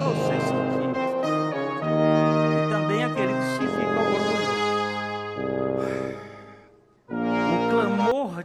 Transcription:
0.04 0.80 G#1 loud
0.04 0.90 C3 loud
0.04 0.91 C4 loud
0.04 0.90 C5 loud
0.04 tam-tam medium
0.94 1.08 C3 medium
0.94 1.22 C4 loud
0.94 1.07 C5 loud
1.23 1.51 D#3 loud
1.23 1.53 D#4 loud
1.23 1.51 D#5 loud
1.52 1.81 C#3 medium
1.52 1.67 C#4 loud
1.52 1.82 C#5 loud
1.82 2.56 D#2 loud
1.82 3.12 D#3 loud
1.82 3.12 D#4 medium
1.82 3.12 D#5 loud
3.15 3.57 C3 loud
3.15 3.58 C4 loud
3.15 3.60 C5 loud
3.59 4.34 F1 loud
3.59 6.65 G#2 loud
3.59 6.65 G#3 loud
3.59 6.64 G#4 loud
5.37 6.10 C2 loud
7.11 7.83 A#1 loud
7.11 7.93 A#2 loud
7.11 7.94 A#3 loud
7.11 7.93 A#4 loud
7.98 8.12 A#2 loud
7.98 8.11 A#3 loud
7.98 8.12 A#4 loud

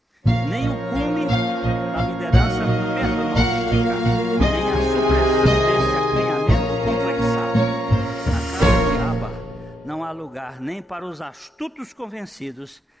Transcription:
0.25 0.34 A#1 soft
0.25 1.25 A#2 medium
0.25 0.34 A#2 soft
0.25 2.29 F3 medium
0.25 2.29 F3 soft
0.25 4.36 A#3 soft
0.25 2.29 C#4 medium
0.25 2.29 F4 soft
0.25 4.36 A#4 soft
0.25 2.29 C#5 soft
0.25 4.36 C#5 soft
0.25 4.36 F5 soft
0.25 0.59 F5 soft
0.25 taiko medium
0.61 0.69 A#1 soft
0.61 0.69 A#2 soft
0.61 0.69 D#5 soft
0.95 1.03 A#1 soft
0.95 1.04 A#2 soft
0.95 1.03 F5 soft
1.29 1.38 A#1 medium
1.29 1.38 A#2 soft
1.29 1.61 F5 medium
1.62 1.71 A#1 soft
1.62 1.72 A#2 soft
1.62 1.70 D#5 soft
1.97 2.06 A#1 soft
1.97 2.07 A#2 soft
1.97 2.05 F5 soft
2.32 2.40 A#1 medium
2.32 3.32 A#2 medium
2.32 2.42 A#2 medium
2.32 4.40 F#3 medium
2.32 3.36 F#3 medium
2.32 4.37 F#3 medium
2.32 3.34 D#4 medium
2.32 3.34 D#5 medium
2.32 2.66 F#5 medium
2.32 taiko medium
2.67 2.75 A#1 soft
2.67 2.77 A#2 soft
2.67 2.76 D#5 soft
3.02 3.10 A#1 soft
3.02 3.11 A#2 soft
3.02 3.11 F#5 soft
3.35 3.44 A#1 medium
3.35 3.45 A#2 medium
3.35 4.38 A#3 medium
3.35 4.41 F4 medium
3.35 4.39 F5 medium
3.35 3.69 F#5 medium
3.35 taiko medium
3.71 3.79 A#1 medium
3.71 3.79 A#2 medium
3.71 3.79 D#5 medium
4.05 4.13 A#1 medium
4.05 4.14 A#2 medium
4.05 4.13 F#5 medium
4.39 4.48 C2 medium
4.39 6.45 C3 medium
4.39 6.49 C3 loud
4.39 4.48 C3 medium
4.39 6.45 D#3 medium
4.39 6.49 D#4 medium
4.39 6.49 G#4 medium
4.39 6.45 G#4 loud
4.39 6.49 D#5 medium
4.39 6.45 D#5 medium
4.39 4.73 D#5 medium
4.39 6.45 G#5 medium
4.39 6.49 C6 medium
4.39 taiko medium
4.74 4.82 C2 medium
4.74 4.83 C3 medium
4.74 4.84 C#5 medium
5.09 5.18 C2 medium
5.09 5.17 C3 medium
5.09 5.17 D#5 soft
5.44 5.52 C2 medium
5.44 5.53 C3 medium
5.44 5.78 D#5 medium
5.44 taiko medium
5.78 5.86 C2 medium
5.78 5.87 C3 soft
5.78 5.88 C#5 medium
6.13 6.21 C2 soft
6.13 6.22 C3 soft
6.13 6.23 D#5 medium
6.47 6.57 A#1 medium
6.47 6.56 A#2 medium
6.47 7.51 A#2 medium
6.47 8.24 F3 medium
6.47 8.24 A#3 medium
6.47 8.23 C#4 medium
6.47 8.62 C#4 medium
6.47 8.61 F4 medium
6.47 8.26 A#4 medium
6.47 8.61 A#4 medium
6.47 6.82 C#5 medium
6.47 8.25 C#5 medium
6.47 8.60 F5 soft
6.47 8.23 A#5 medium
6.47 taiko medium
6.47 cymbal swell soft
6.84 6.92 A#1 soft
6.84 6.93 A#2 soft
6.84 6.94 C5 soft
7.19 7.27 A#1 soft
7.19 7.28 A#2 soft
7.19 7.28 C#5 soft
7.54 7.62 A#1 medium
7.54 7.63 A#2 medium
7.54 7.88 C#5 medium
7.54 taiko high medium
7.91 7.99 A#1 soft
7.91 7.99 A#2 soft
7.91 7.99 C5 soft
7.91 taiko low-mid medium
8.26 8.34 A#1 soft
8.26 8.35 A#2 soft
8.26 8.34 C#5 soft
8.26 taiko low medium
8.61 9.03 A#1 medium
8.61 8.96 A#2 medium
8.61 9.03 A#2 medium
8.61 8.94 F3 medium
8.61 8.94 A#3 medium
8.61 9.03 C#4 medium
8.61 9.03 F4 medium
8.61 9.02 A#4 medium
8.61 8.94 A#4 medium
8.61 9.03 A#4 medium
8.61 9.02 C#5 medium
8.61 8.95 C#5 medium
8.61 9.03 F5 medium
8.61 taiko loud
8.61 impact medium

